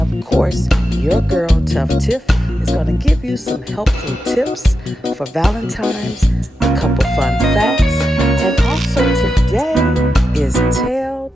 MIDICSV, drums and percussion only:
0, 0, Header, 1, 2, 480
1, 0, Start_track
1, 0, Tempo, 787402
1, 1873, Time_signature, 4, 2, 24, 8
1, 6632, End_track
2, 0, Start_track
2, 0, Title_t, "Drums"
2, 195, Note_on_c, 9, 42, 70
2, 256, Note_off_c, 9, 42, 0
2, 310, Note_on_c, 9, 42, 51
2, 371, Note_off_c, 9, 42, 0
2, 431, Note_on_c, 9, 42, 87
2, 434, Note_on_c, 9, 36, 107
2, 435, Note_on_c, 9, 37, 119
2, 492, Note_off_c, 9, 42, 0
2, 495, Note_off_c, 9, 36, 0
2, 496, Note_off_c, 9, 37, 0
2, 559, Note_on_c, 9, 42, 57
2, 620, Note_off_c, 9, 42, 0
2, 676, Note_on_c, 9, 42, 75
2, 737, Note_off_c, 9, 42, 0
2, 798, Note_on_c, 9, 42, 47
2, 859, Note_off_c, 9, 42, 0
2, 906, Note_on_c, 9, 42, 91
2, 916, Note_on_c, 9, 36, 107
2, 967, Note_off_c, 9, 42, 0
2, 977, Note_off_c, 9, 36, 0
2, 1041, Note_on_c, 9, 42, 53
2, 1102, Note_off_c, 9, 42, 0
2, 1160, Note_on_c, 9, 42, 76
2, 1221, Note_off_c, 9, 42, 0
2, 1284, Note_on_c, 9, 42, 58
2, 1345, Note_off_c, 9, 42, 0
2, 1394, Note_on_c, 9, 42, 92
2, 1397, Note_on_c, 9, 36, 114
2, 1402, Note_on_c, 9, 37, 114
2, 1455, Note_off_c, 9, 42, 0
2, 1458, Note_off_c, 9, 36, 0
2, 1462, Note_off_c, 9, 37, 0
2, 1631, Note_on_c, 9, 42, 86
2, 1692, Note_off_c, 9, 42, 0
2, 1876, Note_on_c, 9, 42, 93
2, 1877, Note_on_c, 9, 36, 111
2, 1937, Note_off_c, 9, 36, 0
2, 1937, Note_off_c, 9, 42, 0
2, 2121, Note_on_c, 9, 42, 70
2, 2182, Note_off_c, 9, 42, 0
2, 2236, Note_on_c, 9, 42, 49
2, 2297, Note_off_c, 9, 42, 0
2, 2356, Note_on_c, 9, 36, 109
2, 2356, Note_on_c, 9, 42, 90
2, 2360, Note_on_c, 9, 37, 112
2, 2417, Note_off_c, 9, 36, 0
2, 2417, Note_off_c, 9, 42, 0
2, 2421, Note_off_c, 9, 37, 0
2, 2481, Note_on_c, 9, 42, 58
2, 2542, Note_off_c, 9, 42, 0
2, 2600, Note_on_c, 9, 42, 72
2, 2661, Note_off_c, 9, 42, 0
2, 2720, Note_on_c, 9, 42, 47
2, 2781, Note_off_c, 9, 42, 0
2, 2834, Note_on_c, 9, 42, 92
2, 2839, Note_on_c, 9, 36, 114
2, 2895, Note_off_c, 9, 42, 0
2, 2900, Note_off_c, 9, 36, 0
2, 2965, Note_on_c, 9, 42, 50
2, 3026, Note_off_c, 9, 42, 0
2, 3081, Note_on_c, 9, 42, 74
2, 3142, Note_off_c, 9, 42, 0
2, 3206, Note_on_c, 9, 42, 55
2, 3267, Note_off_c, 9, 42, 0
2, 3317, Note_on_c, 9, 42, 92
2, 3318, Note_on_c, 9, 36, 106
2, 3325, Note_on_c, 9, 37, 112
2, 3378, Note_off_c, 9, 42, 0
2, 3379, Note_off_c, 9, 36, 0
2, 3385, Note_off_c, 9, 37, 0
2, 3555, Note_on_c, 9, 46, 86
2, 3616, Note_off_c, 9, 46, 0
2, 3794, Note_on_c, 9, 69, 78
2, 3796, Note_on_c, 9, 36, 115
2, 3796, Note_on_c, 9, 42, 85
2, 3855, Note_off_c, 9, 69, 0
2, 3857, Note_off_c, 9, 36, 0
2, 3857, Note_off_c, 9, 42, 0
2, 3919, Note_on_c, 9, 69, 78
2, 3980, Note_off_c, 9, 69, 0
2, 4033, Note_on_c, 9, 69, 56
2, 4035, Note_on_c, 9, 37, 65
2, 4036, Note_on_c, 9, 42, 71
2, 4094, Note_off_c, 9, 69, 0
2, 4096, Note_off_c, 9, 37, 0
2, 4097, Note_off_c, 9, 42, 0
2, 4151, Note_on_c, 9, 42, 47
2, 4212, Note_off_c, 9, 42, 0
2, 4270, Note_on_c, 9, 42, 86
2, 4272, Note_on_c, 9, 36, 108
2, 4274, Note_on_c, 9, 37, 113
2, 4276, Note_on_c, 9, 69, 52
2, 4331, Note_off_c, 9, 42, 0
2, 4333, Note_off_c, 9, 36, 0
2, 4335, Note_off_c, 9, 37, 0
2, 4337, Note_off_c, 9, 69, 0
2, 4395, Note_on_c, 9, 69, 51
2, 4397, Note_on_c, 9, 42, 56
2, 4456, Note_off_c, 9, 69, 0
2, 4458, Note_off_c, 9, 42, 0
2, 4508, Note_on_c, 9, 69, 66
2, 4513, Note_on_c, 9, 42, 67
2, 4569, Note_off_c, 9, 69, 0
2, 4574, Note_off_c, 9, 42, 0
2, 4634, Note_on_c, 9, 42, 49
2, 4695, Note_off_c, 9, 42, 0
2, 4742, Note_on_c, 9, 42, 90
2, 4750, Note_on_c, 9, 69, 61
2, 4752, Note_on_c, 9, 36, 107
2, 4803, Note_off_c, 9, 42, 0
2, 4811, Note_off_c, 9, 69, 0
2, 4813, Note_off_c, 9, 36, 0
2, 4874, Note_on_c, 9, 42, 51
2, 4880, Note_on_c, 9, 37, 63
2, 4935, Note_off_c, 9, 42, 0
2, 4941, Note_off_c, 9, 37, 0
2, 4995, Note_on_c, 9, 42, 74
2, 5056, Note_off_c, 9, 42, 0
2, 5107, Note_on_c, 9, 69, 72
2, 5117, Note_on_c, 9, 42, 56
2, 5168, Note_off_c, 9, 69, 0
2, 5178, Note_off_c, 9, 42, 0
2, 5228, Note_on_c, 9, 42, 100
2, 5229, Note_on_c, 9, 74, 67
2, 5232, Note_on_c, 9, 36, 107
2, 5236, Note_on_c, 9, 37, 106
2, 5289, Note_off_c, 9, 42, 0
2, 5290, Note_off_c, 9, 74, 0
2, 5293, Note_off_c, 9, 36, 0
2, 5297, Note_off_c, 9, 37, 0
2, 5345, Note_on_c, 9, 69, 55
2, 5406, Note_off_c, 9, 69, 0
2, 5467, Note_on_c, 9, 42, 82
2, 5470, Note_on_c, 9, 69, 75
2, 5528, Note_off_c, 9, 42, 0
2, 5531, Note_off_c, 9, 69, 0
2, 5710, Note_on_c, 9, 42, 89
2, 5711, Note_on_c, 9, 36, 109
2, 5714, Note_on_c, 9, 69, 73
2, 5771, Note_off_c, 9, 42, 0
2, 5772, Note_off_c, 9, 36, 0
2, 5775, Note_off_c, 9, 69, 0
2, 5843, Note_on_c, 9, 69, 77
2, 5904, Note_off_c, 9, 69, 0
2, 5952, Note_on_c, 9, 69, 55
2, 5953, Note_on_c, 9, 42, 70
2, 6013, Note_off_c, 9, 69, 0
2, 6014, Note_off_c, 9, 42, 0
2, 6071, Note_on_c, 9, 42, 48
2, 6132, Note_off_c, 9, 42, 0
2, 6188, Note_on_c, 9, 42, 92
2, 6191, Note_on_c, 9, 36, 101
2, 6193, Note_on_c, 9, 37, 116
2, 6197, Note_on_c, 9, 69, 49
2, 6249, Note_off_c, 9, 42, 0
2, 6252, Note_off_c, 9, 36, 0
2, 6254, Note_off_c, 9, 37, 0
2, 6258, Note_off_c, 9, 69, 0
2, 6314, Note_on_c, 9, 42, 57
2, 6320, Note_on_c, 9, 69, 52
2, 6375, Note_off_c, 9, 42, 0
2, 6381, Note_off_c, 9, 69, 0
2, 6430, Note_on_c, 9, 42, 72
2, 6435, Note_on_c, 9, 69, 71
2, 6491, Note_off_c, 9, 42, 0
2, 6496, Note_off_c, 9, 69, 0
2, 6552, Note_on_c, 9, 42, 46
2, 6613, Note_off_c, 9, 42, 0
2, 6632, End_track
0, 0, End_of_file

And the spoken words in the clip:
of course, your girl, Tuff Tiff, is going to give you some helpful tips for Valentine's, a couple fun facts, and also today is Tell